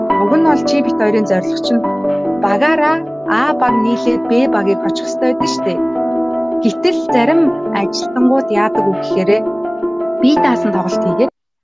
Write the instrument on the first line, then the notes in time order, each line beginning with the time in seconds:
felt piano
Already playing: F2 C3 A3 F4 E5 F5 A5
0.10 G2 B5
0.27 D3 D5
0.47 B3 E4
0.66 D5
0.85 E4
1.04 D3
1.24 E5
1.45 E4
1.64 B3 D5
1.84 G2 B5
2.04 D3 D5
2.25 B3 E4
2.46 D5
2.67 E4
2.86 D3
3.07 E5
3.26 E4
3.48 B3 D5
3.68 C3 B5
3.87 E5
4.05 E4
4.24 B3 E5
4.45 E4
4.64 E5
4.83 E4
5.03 E5
5.21 E4
5.40 C3 B5
5.58 E5
5.77 E4
5.95 B3 E5
6.15 E4
6.33 E5
6.52 E4
6.73 E5
6.91 E4
7.09 D3 A5
7.28 E5
7.47 F4
7.65 A3 E5
7.83 F4
8.02 F5
8.21 F4
8.38 E5
8.55 F4
8.75 D3 A5
8.93 E5
9.10 F4
9.28 A3 E5
9.46 F4
9.65 F5
9.82 F4
10.00 E5
10.20 F4
10.36 F2 A5
10.54 E5
10.73 F4
10.92 A3 E5
11.09 F4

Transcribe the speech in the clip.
уг нь бол чи бит хоёрын зорилго чинь багаараа А баг нийлээд Б багийг хочих хэрэгтэй байдаг шүү дээ. Гэтэл зарим ажилтнууд яадаг үг гэхээр би даасан тоглолт хийгээд